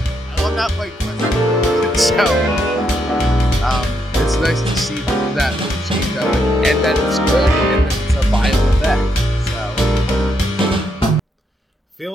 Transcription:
0.05 upright bass C2, kick, ride
0.37 upright bass D#2, grand piano A#3 D4 D#4 G4, kick, hi-hat pedal, ride
0.68 upright bass F2, kick, ride
0.87 muted upright bass stroke
1.00 upright bass A2, kick, hi-hat pedal, ride
1.19 trombone section A2 C3 F3, grand piano A#2 A3 C4 D4 G4, saxophone section C4 D#4, snare, ride
1.23 saxophone section A3 F4
1.31 upright bass A#2, trombone section D3 F3 A4, saxophone section F3 A#3 D4 A4, kick, ride
1.62 upright bass F2, grand piano A#3 C4 D4 F4 A4, kick, hi-hat pedal, ride
1.82 ride
1.94 upright bass D2, trombone section D3 F3 A#3, saxophone section F3 D4 A4 A#4, kick, ride
2.25 upright bass D#2, saxophone section A3 D4 F4 C5, trombone section C4, kick, hi-hat pedal, ride
2.44 trombone section D3 G#3 B3, saxophone section G#3 D4 F#4 B4
2.57 upright bass E2, kick, ride
2.76 grand piano G#3 B3 D4 E4 F#4
2.88 upright bass D2, kick, hi-hat pedal, ride
3.08 grand piano G#3 B3 D4 E4 F#4
3.19 upright bass B1, kick, ride
3.40 ride
3.51 upright bass F#1, kick, hi-hat pedal, ride
3.71 snare, ride
3.82 upright bass G1, kick, ride
4.13 upright bass A1, grand piano A#3 C4 D#4 F4 G4, kick, hi-hat pedal, ride
4.33 ride
4.45 upright bass A#1, kick, ride
4.65 snare
4.76 upright bass C2, kick, hi-hat pedal, ride
4.96 ride
5.07 upright bass C#2, grand piano G#3 B3 C#4 F4 G4, kick, ride
5.39 upright bass D#2, kick, hi-hat pedal, ride
5.50 snare
5.59 snare, ride
5.70 upright bass F2, kick, ride
5.90 snare
6.02 upright bass C#2, kick, hi-hat pedal, ride
6.21 trombone section G#2 B2 F3, grand piano A#3 C4 D4 D#4 A4, saxophone section B3 C#4 F4, ride
6.25 saxophone section G#3
6.33 upright bass C2, trombone section A#2 D#3 A3, saxophone section G3 C4 D#4 A4, kick, ride
6.64 upright bass D2, kick, hi-hat pedal, ride
6.83 grand piano A#3 C4 D4 D#4 G4, ride
6.93 upright bass D#2, trombone section D#3 G3 A#3, saxophone section A4, kick, ride
6.99 saxophone section G3 C4 D#4 A#4
7.27 upright bass C2, grand piano A#3 C4 D4 D#4 G4, trombone section D4, kick, hi-hat pedal, ride
7.31 saxophone section A#3 D#4 G4 D5
7.47 trombone section G3 C4 D#4, saxophone section C4 G4 A4 D#5, kick, crash
7.58 upright bass A1, grand piano G3 A3 C4 D#4 G4
7.78 kick
7.90 upright bass G1, kick, hi-hat pedal, ride
8.10 kick, ride
8.22 upright bass G#1, kick, ride
8.32 snare
8.42 snare
8.52 upright bass F#1, grand piano F#3 A#3 C4 D#4 G#4, kick, hi-hat pedal, ride
8.72 kick, ride
8.84 upright bass G1, grand piano G3 A#3 D4 F4 A4, kick, ride
9.15 upright bass A#1, kick, hi-hat pedal, ride
9.46 upright bass A1, kick, ride
9.77 upright bass A#1, grand piano G3 A#3 D4 F4 A4, kick, hi-hat pedal, ride
9.97 ride
10.08 upright bass C2, grand piano G3 C4 D4 D#4 A#4, kick, ride
10.39 upright bass G2, kick, hi-hat pedal, ride
10.59 grand piano G3 C4 D#4 F4 A4, snare, ride
10.70 upright bass F2, snare
11.01 upright bass A2, hi-hat pedal, mid tom

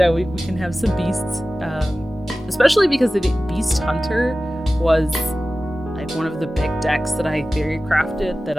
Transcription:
Already playing: fingered electric bass C#2, tine electric piano E3 G#3 B3 D#4 E4
0.38 fingered electric bass F#1, closed hi-hat
0.85 fingered electric bass G#1, tine electric piano F#3 G#3 B3, kick, closed hi-hat
0.89 tine electric piano D#4
1.81 fingered electric bass G#1, kick, closed hi-hat
2.28 tine electric piano F#4, cross-stick, closed hi-hat
2.54 tine electric piano D#4
2.78 tine electric piano F#4
3.01 tine electric piano G#4
3.23 fingered electric bass B1, tine electric piano F#4, kick, closed hi-hat
3.48 tine electric piano D#4
3.70 fingered electric bass C#2, tine electric piano E3 G#3 B3, kick, closed hi-hat
3.75 tine electric piano C#4
3.81 tine electric piano D#4
4.66 fingered electric bass B1, kick, closed hi-hat
5.13 tine electric piano E3 G#3 B3, cross-stick, closed hi-hat
5.18 tine electric piano F#4
5.62 fingered electric bass C#2, tine electric piano F#4
5.86 tine electric piano G#4
6.09 fingered electric bass F#1, tine electric piano B4, closed hi-hat
6.34 tine electric piano C#5
6.56 fingered electric bass G#1, tine electric piano F#3 G#3 B3, kick, closed hi-hat
6.60 tine electric piano D#4
7.52 fingered electric bass G#1, kick, closed hi-hat
7.99 tine electric piano F#3 G#3 B3
8.03 tine electric piano C#4

